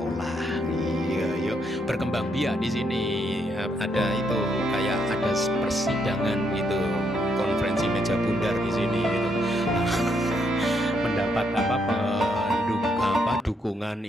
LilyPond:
<<
  \new Staff \with { instrumentName = "Grand piano" } { \time 3/4 \key c \mixolydian \tempo 4 = 95 << { r2. | r2. | c''2 d''4 | e''2. |
d''2 e''4 | f''2. | g''4 bes''16 a''16 bes''8 a''16 c'''16 bes''16 a''16 | } \\ { e,16 c''16 g'16 g16 e16 c''16 g'16 g8 c''16 g'16 g16 | f,16 c''16 g'16 a16 c16 c''16 g'16 a8 c''16 g'16 a16 | c,8 <d' d''>8 <g' d''>8 <d' d''>8 g'8 <d' d''>8 | c,8 <d' d''>8 <g' d''>8 <d' d''>8 <g' d''>8 <d' d''>8 |
bes,,8 <bes d''>8 <bes' d''>8 <bes, d''>8 <bes' d''>8 <bes d''>8 | bes,,8 <bes d''>8 <bes' d''>8 <bes d''>8 <bes' d''>8 <bes d''>8 | g,8 <bes d''>8 <bes' d''>8 <bes d''>8 <bes' d''>8 <bes d''>8 | } >> }
  \new Staff \with { instrumentName = "Ambient pad" } { \time 3/4 \key c \mixolydian << { <g' c''>2.~ | <g' c''>2. | <g' d''>2.~ | <g' d''>2. |
<d'' bes''>2.~ | <d'' bes''>2. | <bes' d''>2. | } \\ { g2. | a2. | c'2.~ | c'2. |
d'2.~ | d'2. | bes2. | } >> }
  \new Staff \with { instrumentName = "Viola" } { \time 3/4 \key c \mixolydian r2. | r2. | e'2 d'8 c'8 | c'8 d'4. e'4 |
f'8 f'2~ f'8~ | f'4 e'8 d'8 d'4 | d'8 d'8 d'8 d'8 d'8 d'8 | }
  \new Staff \with { instrumentName = "Cello" } { \time 3/4 \key c \mixolydian c'2. | a2~ a8 r8 | a8 g8 c'8 bes8 a4~ | a4 g4 g8 a8 |
bes4 bes8 a8 g4 | f8 c'4. bes4 | bes8 bes8 bes8 bes8 bes8 bes8 | }
>>